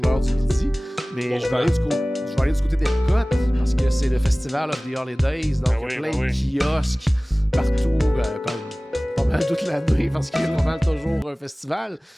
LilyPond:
<<
  \new Staff \with { instrumentName = "Felt piano" } { \time 4/4 \key a \minor \tempo 4 = 64 a'8 g'4 b'8 d''4 a'8 b'8 | c''2 r2 | b'8 a'4 b'8 cis''4 e''4 | }
  \new Staff \with { instrumentName = "Felt piano" } { \time 4/4 \key a \minor <g b d'>2 <g b d'>8 r4 <g b c'>8 | r1 | <g b cis'>8 r2. r8 | }
  \new Staff \with { instrumentName = "Analog synth bass" } { \clef bass \time 4/4 \key a \minor e,,4 r8 a,,16 a,,16 r8 g,,8 b,,8 a,,8~ | a,,4 r8 g,,16 g,,16 r8 c,8 b,,8 r16 gis,,16 | a,,4 r8 d,16 d,16 r8 cis,8 e,8 r16 cis,16 | }
  \new DrumStaff \with { instrumentName = "Drums" } \drummode { \time 4/4 <hh bd>16 hh16 <hh bd>16 hh16 <hh ss>16 hh16 hh16 <hh bd>16 hh16 hh16 <hh bd>8 <hh ss>16 <hh bd>16 <hh bd>8 | <hh bd>16 hh16 <hh bd>16 hh16 <hh ss>16 hh16 <hh bd>16 hh16 <hh bd>16 hh16 hh8 <hh ss>16 hh16 <hh bd>8 | <hh bd>16 hh16 <hh bd>16 hh16 <hh ss>16 hh16 hh16 <hh bd>16 hh16 hh16 <hh bd>8 <hh ss>16 <hh bd>16 <hh bd>8 | }
>>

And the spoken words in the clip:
l'heure du midi. Mais je vais aller du côté. Je vais aller du côté d'Epcot parce que c'est le Festival of the Holidays. Donc, Ben il y a oui, plein ben de oui. kiosques partout, euh, comme pas mal toute l'année parce qu'il y a pas mal toujours un festival.